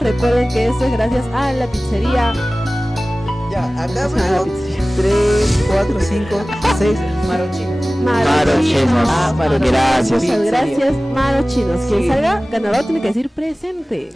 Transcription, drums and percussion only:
0.04 tambourine soft
0.18 tambourine medium
0.35 tambourine soft
0.50 tambourine medium
0.80 tambourine medium
1.12 tambourine soft
1.42 tambourine medium
1.58 tambourine soft
1.74 tambourine medium
1.89 tambourine soft
2.04 tambourine soft
2.19 tambourine soft
2.34 tambourine medium
2.51 tambourine soft
2.66 tambourine medium
2.82 tambourine soft
2.96 tambourine medium
3.58 tambourine soft
3.88 tambourine medium
4.04 tambourine soft
4.18 tambourine loud
4.33 tambourine soft
4.49 tambourine soft
4.80 tambourine medium
4.95 tambourine soft
5.10 tambourine medium
5.25 tambourine soft
5.41 tambourine loud
5.71 tambourine medium
6.01 tambourine soft
6.31 tambourine medium
6.47 tambourine soft
6.62 tambourine medium
6.93 tambourine soft
7.08 tambourine soft
7.23 tambourine medium
7.38 tambourine soft
7.52 tambourine medium
7.82 tambourine medium
8.14 tambourine medium
8.29 tambourine soft
8.44 tambourine soft
8.59 tambourine soft
8.74 tambourine medium
8.90 tambourine soft
9.05 tambourine medium
9.20 tambourine soft
9.51 tambourine soft
10.27 tambourine medium
11.51 tambourine medium
12.74 tambourine medium

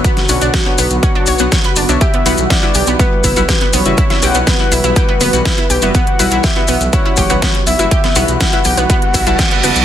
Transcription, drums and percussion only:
0.04 kick loud
0.04 closed hi-hat medium
0.04 maracas soft
0.17 snare soft
0.17 closed hi-hat soft
0.29 open hi-hat loud
0.29 maracas loud
0.41 closed hi-hat soft
0.41 maracas soft
0.54 kick loud
0.54 snare loud
0.54 closed hi-hat medium
0.54 maracas soft
0.78 open hi-hat medium
0.78 maracas loud
0.90 closed hi-hat medium
0.90 maracas medium
1.03 kick loud
1.03 closed hi-hat medium
1.03 maracas soft
1.26 open hi-hat loud
1.26 maracas loud
1.38 closed hi-hat soft
1.38 maracas medium
1.52 kick loud
1.52 snare loud
1.52 closed hi-hat medium
1.52 maracas soft
1.64 closed hi-hat soft
1.76 open hi-hat medium
1.76 maracas loud
1.89 closed hi-hat medium
1.89 maracas medium
2.01 kick loud
2.01 closed hi-hat medium
2.01 maracas soft
2.14 closed hi-hat soft
2.26 open hi-hat loud
2.26 maracas medium
2.37 closed hi-hat medium
2.37 maracas medium
2.50 kick loud
2.50 snare loud
2.50 closed hi-hat medium
2.50 maracas soft
2.74 open hi-hat medium
2.74 maracas medium
2.87 closed hi-hat medium
2.87 maracas medium
2.99 kick loud
2.99 closed hi-hat medium
2.99 maracas soft
3.24 kick medium
3.24 open hi-hat loud
3.24 maracas medium
3.36 closed hi-hat medium
3.36 maracas medium
3.49 kick loud
3.49 snare loud
3.49 closed hi-hat medium
3.49 maracas soft
3.61 closed hi-hat soft
3.73 open hi-hat medium
3.73 maracas loud
3.85 closed hi-hat medium
3.85 maracas medium
3.97 kick loud
3.97 closed hi-hat medium
3.97 maracas soft
4.10 snare soft
4.10 closed hi-hat soft
4.22 open hi-hat loud
4.22 maracas medium
4.34 closed hi-hat medium
4.34 maracas medium
4.47 kick loud
4.47 snare loud
4.47 closed hi-hat medium
4.47 maracas soft
4.72 open hi-hat medium
4.72 maracas medium
4.84 closed hi-hat medium
4.84 maracas medium
4.96 kick loud
4.96 closed hi-hat medium
4.96 maracas soft
5.20 open hi-hat loud
5.20 maracas medium
5.33 closed hi-hat medium
5.33 maracas soft
5.45 kick loud
5.45 snare loud
5.45 closed hi-hat medium
5.45 maracas soft
5.58 closed hi-hat soft
5.70 open hi-hat medium
5.70 maracas loud
5.82 closed hi-hat medium
5.82 maracas medium
5.94 kick loud
5.94 closed hi-hat medium
5.94 maracas soft
6.07 closed hi-hat soft
6.19 open hi-hat loud
6.19 maracas loud
6.31 closed hi-hat medium
6.31 maracas soft
6.43 kick loud
6.43 snare loud
6.43 closed hi-hat medium
6.43 maracas soft
6.68 open hi-hat medium
6.68 maracas medium
6.81 closed hi-hat medium
6.81 maracas medium
6.93 kick loud
6.93 closed hi-hat medium
6.93 maracas soft
7.16 kick medium
7.16 open hi-hat loud
7.16 maracas medium
7.30 closed hi-hat medium
7.30 maracas medium
7.42 kick loud
7.42 snare loud
7.42 closed hi-hat medium
7.42 maracas soft
7.55 closed hi-hat soft
7.67 open hi-hat medium
7.67 maracas medium
7.79 closed hi-hat medium
7.79 maracas soft
7.91 kick loud
7.91 closed hi-hat medium
7.91 maracas soft
8.04 snare soft
8.04 closed hi-hat soft
8.15 open hi-hat loud
8.15 maracas medium
8.28 closed hi-hat medium
8.28 maracas soft
8.40 kick loud
8.40 snare loud
8.40 closed hi-hat medium
8.40 maracas soft
8.53 closed hi-hat soft
8.64 open hi-hat medium
8.64 maracas medium
8.77 closed hi-hat medium
8.77 maracas medium
8.90 kick loud
8.90 closed hi-hat medium
8.90 maracas soft
9.02 closed hi-hat soft
9.14 kick medium
9.14 open hi-hat loud
9.14 maracas medium
9.27 closed hi-hat medium
9.27 maracas medium
9.38 kick loud
9.38 snare loud
9.38 closed hi-hat medium
9.38 maracas soft
9.51 closed hi-hat soft
9.63 open hi-hat medium
9.63 maracas loud
9.76 closed hi-hat medium
9.76 maracas soft

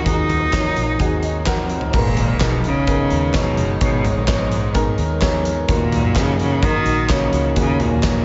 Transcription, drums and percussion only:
0.06 kick loud
0.06 closed hi-hat loud
0.30 closed hi-hat medium
0.30 floor tom medium
0.53 kick loud
0.53 snare loud
0.53 clap medium
0.53 closed hi-hat medium
0.76 closed hi-hat medium
0.99 kick loud
0.99 closed hi-hat medium
1.23 closed hi-hat medium
1.46 kick loud
1.46 snare loud
1.46 clap medium
1.46 closed hi-hat medium
1.69 closed hi-hat medium
1.81 floor tom medium
1.93 kick loud
1.93 crash loud
2.17 closed hi-hat medium
2.17 floor tom medium
2.41 kick loud
2.41 snare loud
2.41 clap loud
2.41 closed hi-hat medium
2.64 closed hi-hat medium
2.87 kick loud
2.87 closed hi-hat medium
3.10 closed hi-hat medium
3.34 kick loud
3.34 snare loud
3.34 clap medium
3.34 closed hi-hat medium
3.57 closed hi-hat medium
3.81 kick loud
3.81 closed hi-hat loud
4.05 closed hi-hat medium
4.05 floor tom medium
4.28 kick loud
4.28 snare loud
4.28 clap medium
4.28 closed hi-hat medium
4.51 closed hi-hat medium
4.75 kick loud
4.75 closed hi-hat medium
4.98 closed hi-hat medium
5.22 kick loud
5.22 snare loud
5.22 clap loud
5.22 closed hi-hat medium
5.45 closed hi-hat medium
5.68 kick loud
5.68 closed hi-hat loud
5.92 closed hi-hat medium
5.92 floor tom medium
6.16 kick loud
6.16 snare loud
6.16 clap medium
6.16 closed hi-hat medium
6.39 closed hi-hat medium
6.63 kick loud
6.63 closed hi-hat medium
6.86 closed hi-hat medium
7.09 kick loud
7.09 snare loud
7.09 clap medium
7.09 closed hi-hat medium
7.33 closed hi-hat medium
7.56 kick loud
7.56 closed hi-hat loud
7.80 closed hi-hat medium
7.80 floor tom medium
8.03 kick loud
8.03 snare loud
8.03 clap medium
8.03 closed hi-hat medium

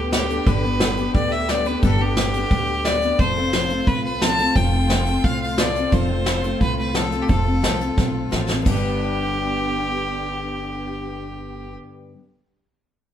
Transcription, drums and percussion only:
0.12 snare loud
0.12 closed hi-hat medium
0.30 closed hi-hat medium
0.47 kick loud
0.47 closed hi-hat medium
0.80 snare loud
0.80 closed hi-hat medium
0.97 closed hi-hat medium
1.14 kick loud
1.14 closed hi-hat soft
1.49 snare loud
1.49 closed hi-hat medium
1.66 closed hi-hat medium
1.82 kick loud
1.82 closed hi-hat medium
2.17 snare loud
2.17 closed hi-hat medium
2.33 closed hi-hat medium
2.51 kick loud
2.51 closed hi-hat medium
2.85 snare loud
2.85 closed hi-hat medium
3.02 closed hi-hat medium
3.19 kick loud
3.19 closed hi-hat soft
3.53 snare loud
3.53 closed hi-hat medium
3.70 closed hi-hat medium
3.87 kick medium
3.87 closed hi-hat soft
4.22 snare loud
4.22 closed hi-hat medium
4.39 closed hi-hat medium
4.56 kick loud
4.56 closed hi-hat medium
4.90 snare loud
4.90 closed hi-hat medium
5.06 closed hi-hat medium
5.24 kick medium
5.24 closed hi-hat medium
5.58 snare loud
5.58 closed hi-hat medium
5.76 closed hi-hat medium
5.92 kick loud
5.92 closed hi-hat medium
6.26 snare loud
6.26 closed hi-hat medium
6.44 closed hi-hat medium
6.61 kick medium
6.61 closed hi-hat medium
6.95 snare loud
6.95 closed hi-hat medium
7.12 closed hi-hat medium
7.29 kick loud
7.29 closed hi-hat medium
7.64 snare loud
7.64 closed hi-hat medium
7.81 closed hi-hat medium
7.98 kick loud
7.98 snare medium
8.32 snare medium
8.49 snare medium
8.66 kick loud
8.66 crash medium

